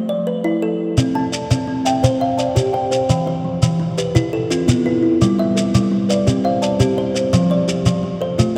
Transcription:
Already playing: A3
0.09 D5
0.27 B4
0.44 E4
0.62 A4
0.98 C4, shekere
1.15 C4 A5
1.32 D5, shekere
1.51 C4, shekere
1.67 C4
1.85 E5 G5, shekere
2.03 C5, shekere
2.20 C5 F5
2.38 D5 A5, shekere
2.55 G4, shekere
2.73 C5 G5
2.91 C5, shekere
3.10 E3, shekere
3.26 E3 C5
3.44 F3
3.62 E3, shekere
3.80 E3
3.98 G4 B4, shekere
4.15 E4, shekere
4.33 E4 A4
4.50 C4 F4, shekere
4.68 B3, shekere
4.86 E4 B4
5.03 E4
5.22 G3, shekere
5.39 G3 E5
5.56 A4, shekere
5.75 G3, shekere
5.91 G3
6.09 B4 D5, shekere
6.27 C4 G4, shekere
6.44 C5 F5
6.62 D5 A5, shekere
6.80 C4 G4, shekere
6.98 C5
7.15 C5, shekere
7.33 F3, shekere
7.50 F3 D5
7.68 G4, shekere
7.86 F3, shekere
8.03 F3
8.21 A4 C5
8.38 A3 F4, shekere

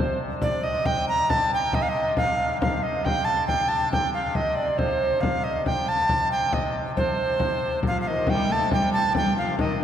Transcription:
Already playing: C3 C5
0.21 frame drum
0.41 D5, frame drum
0.63 D#5
0.85 G5, frame drum
1.08 A#5
1.30 A5, frame drum
1.51 G5, frame drum
1.73 D#5, frame drum
1.82 F5
1.89 D#5
2.17 F5, frame drum
2.39 frame drum
2.61 F5, frame drum
2.83 D#5
3.05 C3 G5, frame drum
3.25 A5
3.47 G5, frame drum
3.68 A5
3.92 G5, frame drum
4.14 F5, frame drum
4.35 D#5, frame drum
4.55 D5
4.78 C5, frame drum
5.21 F5, frame drum
5.44 D#5, frame drum
5.66 G5, frame drum
5.88 A5
6.09 frame drum
6.31 G5
6.53 D#5, frame drum
6.75 frame drum
6.97 C5, frame drum
7.40 frame drum
7.63 frame drum
7.83 F3, frame drum
7.87 F5
8.01 F5
8.06 D#3 D#5, frame drum
8.11 F3
8.18 D#3
8.27 C3 G3 G5, frame drum
8.48 A3 A5
8.71 G3 G5, frame drum
8.93 A5
9.15 G3 G5, frame drum
9.36 F3 F5, frame drum
9.58 D#3 D#5, frame drum
9.79 D3

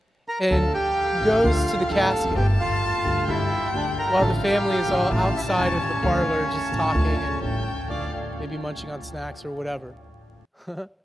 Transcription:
0.28 A#4 A#5
0.50 D2 D3 F3 A3 F4 A4 F5 A5
0.74 G4 G5
1.20 A1 A2 D3 F3 A3 F4
1.43 D2 D3 F3 A3 F4 F5
1.89 A1 A2 D3 F3 A3 F4 A4 A5
2.18 E1 E2
2.24 F1 F2
2.30 F#1 F#2
2.35 G1 G2 D3 G3 A3 G4 G5 A5
2.60 F4 F5
3.04 D2 D3 G3 A3 G4
3.27 G1 G2 D3 G3 A3 E4 G4 E5 G5
3.73 D2 D3 G3 A3 D4 G4 D5
3.98 A#4 A#5
4.19 A1 A2 D3 F3 A3 F4 A4 F5 A5
4.45 G4 G5
4.88 A1 A2 D3 F3 A3 F4
5.10 A1 A2 C#3 E3 A3 E4 F4 F5 A5
5.36 E4 E5
5.48 D4 D5
5.56 E1 E2 C#3 E3 A3 C#4 E4 C#5
6.03 D2 D3 F3 A3 F4 F5
6.49 A5
6.72 A1 A2 D3 F3 A3 F4
6.95 D2 D3 F3 A3 F4
7.42 A1 A2 C#3 G3 A3 E4 G5
7.89 D2 A3 D4 F4 D5 F5

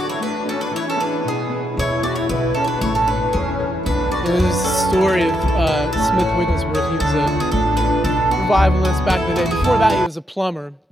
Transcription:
Already playing: D3 D4 F#4 A4
0.09 E4 C#5
0.20 A3 D4 B4
0.45 D4 F#4 A4
0.49 C#4
0.61 D4 B4
0.71 E3 E4
0.76 C#5
0.87 C#4 A4
0.96 B3 D4 E4 G#4
1.00 B4
1.24 B2 B3 G#4
1.49 B3 E4 G#4
1.77 E2 B2 E4 C#5
2.02 B3 E4 F#4 G#4 D5
2.16 E4 C#5
2.29 B1 B2 E4 B4
2.54 B3 C#4 E4 G#4 A4
2.64 D4 E4 B4 C#5
2.81 A1 A3 E4 C#5
2.95 C#4 A4
3.07 D4 E4 A4 B4 C#5
3.33 E2 E3 C#4 G#4
3.59 E4 A4 C#5
3.85 B1 B3 D4 B4
4.11 F#4 B4 D5
4.26 E4 C#5
4.38 F#2 F#3 D4 B4
4.64 C#4 F#4 A4 B4 D5
4.91 E2 E3 E4 A4
5.01 A4
5.08 A4
5.13 A4
5.17 E4 G#4 A4 B4
5.29 A4
5.34 A4
5.42 B1 B2 A4
5.48 A4
5.67 D4 E4 G#4 B4
5.93 A1 A3 A4
5.97 C#4
6.19 E4 F#4 A4 C#5
6.23 A3
6.48 E2 E3
6.73 B3 E4 G#4 A4 C#5
6.99 D2 D3 D4 A4
7.25 D4 F4 F#4 A4
7.29 A3
7.39 B3 G#4
7.51 A1 A3 D4 A4
7.77 D4 F4 A4 B4
7.82 D4
8.04 B1 B2 D4 A4
8.30 B3 D4 F#4
8.57 D2 F#3
8.85 B3 D4 F#4 G#4
9.09 E2 E3 E4 A4
9.36 A3 B3 E4 F#4 G#4
9.44 A3 F#4
9.50 B3 G#4
9.61 F#2 B2 E4 A4
9.88 B3 D4 E4 G#4 B4

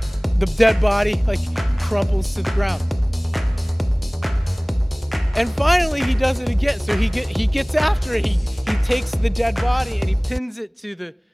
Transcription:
0.02 G1, open hi-hat, tambourine
0.13 G1, closed hi-hat, tambourine
0.24 kick, closed hi-hat, tambourine
0.35 G1, tambourine
0.46 D1, open hi-hat, tambourine
0.58 G1, closed hi-hat, tambourine
0.69 kick, clap, closed hi-hat, tambourine
0.80 A1, tambourine
0.91 G1, open hi-hat, tambourine
1.02 G1, closed hi-hat, tambourine
1.13 kick, closed hi-hat, tambourine
1.24 E2, tambourine
1.35 E2, open hi-hat, tambourine
1.46 E2, closed hi-hat, tambourine
1.58 kick, clap, closed hi-hat, tambourine
1.69 E2, tambourine
1.80 E2, clap, open hi-hat, tambourine
1.91 E2, closed hi-hat, tambourine
2.02 kick, closed hi-hat, tambourine
2.13 E2, tambourine
2.24 E1, open hi-hat, tambourine
2.35 E2, closed hi-hat, tambourine
2.46 kick, clap, closed hi-hat, tambourine
2.58 E2, tambourine
2.69 F#2, open hi-hat, tambourine
2.80 E2, closed hi-hat, tambourine
2.91 kick, closed hi-hat, tambourine
3.02 E2, tambourine
3.13 E2, open hi-hat, tambourine
3.24 E2, open hi-hat, tambourine
3.35 kick, clap, closed hi-hat, tambourine
3.46 E2, tambourine
3.58 E2, open hi-hat, tambourine
3.69 E2, closed hi-hat, tambourine
3.80 kick, closed hi-hat, tambourine
3.91 E2, tambourine
4.02 E1, open hi-hat, tambourine
4.13 E2, closed hi-hat, tambourine
4.24 kick, clap, closed hi-hat, tambourine
4.35 E2, tambourine
4.46 F#2, open hi-hat, tambourine
4.58 E2, closed hi-hat, tambourine
4.69 kick, closed hi-hat, tambourine
4.80 D2, tambourine
4.91 D2, open hi-hat, tambourine
5.02 D2, closed hi-hat, tambourine
5.13 kick, clap, closed hi-hat, tambourine
5.24 D2, tambourine
5.35 D2, clap, open hi-hat, tambourine
5.46 D2, closed hi-hat, tambourine
5.58 kick, closed hi-hat, tambourine
5.69 D2, tambourine
5.80 D1, open hi-hat, tambourine
5.91 D2, closed hi-hat, tambourine
6.02 kick, clap, closed hi-hat, tambourine
6.13 D2, tambourine
6.24 E2, open hi-hat, tambourine
6.35 D2, closed hi-hat, tambourine
6.46 kick, closed hi-hat, tambourine
6.58 D2, tambourine
6.69 D2, open hi-hat, tambourine
6.80 D2, open hi-hat, tambourine
6.91 kick, clap, closed hi-hat, tambourine
7.02 D2, tambourine
7.13 D2, open hi-hat, tambourine
7.24 D2, closed hi-hat, tambourine
7.35 kick, closed hi-hat, tambourine
7.46 D2, tambourine
7.58 D2, open hi-hat, tambourine
7.69 D2, closed hi-hat, tambourine
7.80 kick, clap, closed hi-hat, tambourine
7.91 C2, tambourine
8.02 D2, open hi-hat, tambourine
8.13 C2, closed hi-hat, tambourine
8.24 kick, closed hi-hat, crash, tambourine
8.35 C2, tambourine
8.46 C2, open hi-hat, tambourine
8.58 C2, closed hi-hat, tambourine
8.69 kick, clap, closed hi-hat, tambourine
8.80 C2, tambourine
8.91 C2, clap, open hi-hat, tambourine
9.02 C2, closed hi-hat, tambourine
9.13 kick, closed hi-hat, tambourine
9.24 C2, tambourine
9.35 G1, open hi-hat, tambourine
9.46 C2, closed hi-hat, tambourine
9.58 kick, clap, closed hi-hat, tambourine
9.69 C2, tambourine
9.80 D2, open hi-hat, tambourine
9.91 C2, closed hi-hat, tambourine
10.02 kick, closed hi-hat, tambourine
10.13 C2, tambourine
10.24 C2, open hi-hat, tambourine
10.35 C2, open hi-hat, tambourine

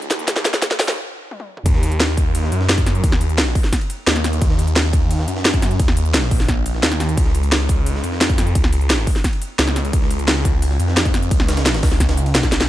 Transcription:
0.02 closed hi-hat
0.11 D#2, snare, closed hi-hat
0.19 closed hi-hat
0.28 D#2, kick, snare, closed hi-hat
0.36 snare
0.45 snare, closed hi-hat
0.54 snare, closed hi-hat
0.62 kick, snare, closed hi-hat
0.71 snare
0.79 D#2, snare, open hi-hat
0.88 snare
1.31 high tom
1.40 high tom
1.57 mid tom
1.66 D#2, kick, closed hi-hat, ride
1.74 snare
1.83 closed hi-hat, ride
1.92 closed hi-hat, ride
2.00 snare, closed hi-hat, ride
2.17 kick, closed hi-hat, ride
2.35 closed hi-hat, ride
2.43 snare
2.52 F#2, closed hi-hat, ride
2.61 snare
2.69 snare, closed hi-hat, ride
2.78 kick, closed hi-hat
2.86 snare, closed hi-hat, ride
2.95 closed hi-hat
3.04 D#2, kick, closed hi-hat, ride
3.12 snare
3.21 closed hi-hat, ride
3.29 closed hi-hat
3.38 snare, closed hi-hat, ride
3.55 kick, open hi-hat, ride
3.64 snare
3.73 kick, snare, closed hi-hat, ride
3.81 ride
3.90 closed hi-hat, ride
4.07 D#2, snare, closed hi-hat, ride
4.16 snare, closed hi-hat
4.24 snare, closed hi-hat, ride
4.33 closed hi-hat, ride
4.42 D#2, kick, closed hi-hat, ride
4.50 snare
4.59 closed hi-hat, ride
4.67 closed hi-hat, ride
4.76 snare, closed hi-hat, ride
4.93 kick, closed hi-hat, ride
5.11 closed hi-hat, ride
5.19 snare
5.28 F#2, closed hi-hat, ride
5.36 snare
5.45 snare, closed hi-hat, ride
5.54 kick, closed hi-hat
5.62 snare, closed hi-hat, ride
5.71 closed hi-hat
5.80 D#2, kick, closed hi-hat, ride
5.88 snare
5.97 closed hi-hat, ride
6.05 closed hi-hat
6.14 snare, closed hi-hat, ride
6.31 A#1, kick, open hi-hat, ride
6.40 snare
6.49 kick, snare, closed hi-hat
6.66 closed hi-hat, ride
6.74 snare
6.83 D#2, snare, closed hi-hat, ride
6.92 snare, closed hi-hat
7.00 snare, closed hi-hat, ride
7.09 closed hi-hat, ride
7.17 C#2, kick, closed hi-hat, ride
7.26 snare
7.35 closed hi-hat, ride
7.43 closed hi-hat, ride
7.52 snare, closed hi-hat, ride
7.69 kick, closed hi-hat, ride
7.86 closed hi-hat, ride
7.95 snare
8.04 F2, closed hi-hat, ride
8.12 snare
8.21 snare, closed hi-hat, ride
8.30 kick, closed hi-hat
8.38 snare, closed hi-hat, ride
8.47 closed hi-hat
8.55 C#2, kick, closed hi-hat, ride
8.64 snare
8.73 closed hi-hat, ride
8.81 closed hi-hat
8.90 snare, closed hi-hat, ride
9.07 kick, open hi-hat, ride
9.16 snare
9.24 kick, snare, closed hi-hat, ride
9.33 ride
9.42 closed hi-hat, ride
9.59 C#2, snare, closed hi-hat, ride
9.68 snare, closed hi-hat
9.76 snare, closed hi-hat, ride
9.85 closed hi-hat, ride
9.93 C#2, kick, closed hi-hat, ride
10.02 snare
10.11 closed hi-hat, ride
10.19 closed hi-hat, ride
10.28 snare, closed hi-hat, ride
10.45 kick, closed hi-hat, ride
10.62 closed hi-hat, ride
10.71 snare
10.80 F2, closed hi-hat, ride
10.88 snare
10.97 snare, closed hi-hat, ride
11.05 kick, closed hi-hat
11.14 snare, closed hi-hat, ride
11.23 closed hi-hat
11.31 C#2, kick, closed hi-hat, ride
11.40 snare
11.48 snare, closed hi-hat, ride
11.57 snare, closed hi-hat, ride
11.66 snare, closed hi-hat, ride
11.74 snare, ride
11.83 C#2, kick, snare, open hi-hat, ride
11.92 snare
12.00 kick, snare, closed hi-hat, ride
12.09 snare, ride
12.17 closed hi-hat
12.26 ride
12.35 B1, snare, closed hi-hat, ride
12.43 kick, snare, closed hi-hat
12.52 snare, closed hi-hat, ride
12.61 snare, closed hi-hat, ride

